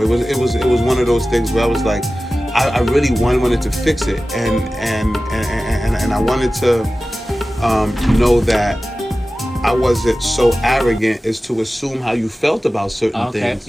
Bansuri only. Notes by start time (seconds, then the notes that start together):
0.07 F5
1.18 A#5
1.23 G#5
1.47 G5
2.31 F5 G5
4.29 G5
4.86 C6
5.42 A#5 C6
5.70 G5
5.83 G#5
6.56 G5
8.82 G5
9.38 C6
9.95 A#5
10.22 G5
10.68 F5 G5